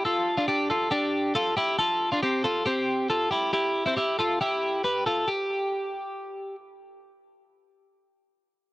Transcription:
\new Staff \with { instrumentName = "Clean electric guitar" } { \time 4/4 \key c \major \tempo 4 = 137 <f' a'>8. <d' f'>16 <d' g'>8 <f' a'>8 <d' g'>4 <f' a'>8 <e' g'>8 | <f' a'>8. <d' f'>16 <c' g'>8 <f' a'>8 <c' g'>4 <f' a'>8 <e' g'>8 | <e' g'>8. <c' e'>16 <e' g'>8 <f' a'>8 <e' g'>4 <g' b'>8 <f' a'>8 | g'2. r4 |
r1 | }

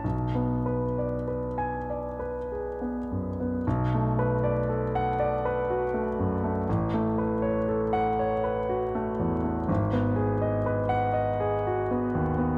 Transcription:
\new Staff \with { instrumentName = "Grand piano" } { \time 6/8 \key b \dorian \tempo 4. = 40 << { r4 r16 gis''8 r4 r16 | r4 r16 fis''8 r4 r16 | r4 r16 fis''8 r4 r16 | r4 r16 fis''8 r4 r16 | } \\ { b,,16 b16 b'16 d''16 b'8 d''16 b'16 gis'16 b16 fis,16 b16 | b,,16 a16 b'16 d''16 a'8 d''16 b'16 fis'16 a16 fis,16 a16 | a,,16 a16 b'16 cis''16 a'8 cis''16 b'16 fis'16 a16 e,16 a16 | gis,,16 b16 gis'16 dis''16 b'8 dis''16 gis'16 fis'16 b16 dis,16 b16 | } >> }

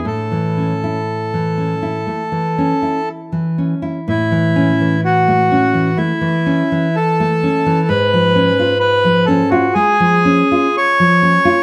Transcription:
<<
  \new Staff \with { instrumentName = "Bandoneon" } { \time 4/4 \key a \major \tempo 4 = 62 a'2. r4 | e'4 fis'4 e'4 a'4 | b'4 b'8 a'16 fis'16 gis'4 cis''4 | }
  \new Staff \with { instrumentName = "Nylon-string guitar" } { \time 4/4 \key a \major a,16 e16 cis'16 e'8 e16 cis'16 e'16 a16 e16 cis'16 e'8 e16 cis'16 e'16 | a,16 e16 cis'16 e8 a16 cis'16 e16 a16 e16 cis'16 e8 a16 cis'16 e16 | gis,16 eis16 cis'16 eis'8 eis16 cis'16 eis'16 gis16 eis16 cis'16 eis'8 eis16 cis'16 eis'16 | }
>>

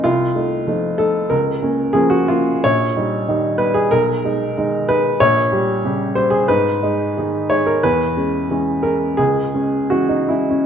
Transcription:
<<
  \new Staff \with { instrumentName = "Upright piano" } { \time 4/4 \key bes \phrygian \tempo 4 = 92 f'4. a'8 bes'4 aes'16 ges'16 f'8 | \key gis \minor cis''4. b'16 gis'16 ais'4. b'8 | des''4. bis'16 gis'16 b'4. cis''16 ais'16 | b'4. ais'8 gis'4 fis'16 dis'16 e'16 cis'16 | }
  \new Staff \with { instrumentName = "Upright piano" } { \clef bass \time 4/4 \key bes \phrygian c,8 <a ees'>8 <f a ees'>8 <a ees'>8 des,8 <bes des'>8 <f bes des'>8 <bes des'>8 | \key gis \minor ais,,8 <g dis'>8 <dis g dis'>8 <g dis'>8 b,,8 <gis dis'>8 <dis gis dis'>8 <gis dis'>8 | bes,,8 <g g'>8 <des g g'>8 <g g'>8 gis,8 <gis dis'>8 <dis gis dis'>8 <gis dis'>8 | e,8 <gis cis'>8 <e gis cis'>8 <gis cis'>8 cis,8 <gis cis'>8 <e gis cis'>8 <gis cis'>8 | }
>>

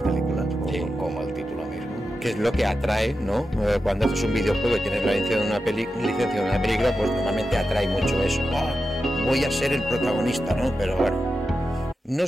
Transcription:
<<
  \new Staff \with { instrumentName = "Lead electric guitar" } { \time 4/4 \key cis \mixolydian \tempo 4 = 60 r1 | \key fis \mixolydian ais'8 cis''4 r8 fis''8. e''8. dis''8 | cis''8 dis''8 cis''2~ cis''8 r8 | }
  \new Staff \with { instrumentName = "Felt piano" } { \time 4/4 \key cis \mixolydian r1 | \key fis \mixolydian <ais cis' fis' gis'>4 <ais cis' fis' ais'>4 <ais cis' fis' gis'>4 <ais cis' fis' gis'>4 | <b cis' e' gis'>4 <b cis' e' gis'>4 <b cis' e' fis'>4 <b cis' e' fis'>4 | }
  \new Staff \with { instrumentName = "Felt piano" } { \time 4/4 \key cis \mixolydian <dis eis b>1 | \key fis \mixolydian cis4. r2 r8 | b,4. r4 dis''8 e''16 fis''16 gis''8 | }
  \new Staff \with { instrumentName = "String section" } { \time 4/4 \key cis \mixolydian << { <cis gis eis'>1 | \key fis \mixolydian <fis cis' ais'>1 | <e b>1 | } \\ { b1 | gis'1~ | gis'1 | } >> }
  \new Staff \with { instrumentName = "Fretless electric bass" } { \clef bass \time 4/4 \key cis \mixolydian cis,2~ cis,8 cis,4 eis,,8 | \key fis \mixolydian fis,,2~ fis,,8 fis,,4 fis,,8 | e,,2~ e,,8 e,,4 e,,8 | }
>>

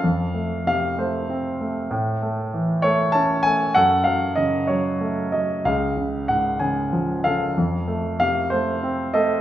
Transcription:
<<
  \new Staff \with { instrumentName = "Grand piano" } { \time 6/8 \key f \phrygian \tempo 4. = 64 << { f''4 f''8 c''4 r8 | r4. cis''8 a''8 aes''8 | ges''8 f''8 ees''8 des''4 ees''8 | f''4 ges''8 aes''4 f''8~ |
f''4 f''8 c''4 ees''8 | } \\ { a'4 r2 | r2. | a'4. r4. | aes'4. r4 a'8~ |
a'4 r4. a'8 | } >> }
  \new Staff \with { instrumentName = "Grand piano" } { \clef bass \time 6/8 \key f \phrygian f,8 a8 c8 a8 c'8 a8 | a,8 a8 e8 a8 cis'8 a8 | ges,8 ges8 des8 ges8 a8 ges8 | des,8 des8 aes,8 des8 f8 des8 |
f,8 a8 c8 a8 c'8 a8 | }
>>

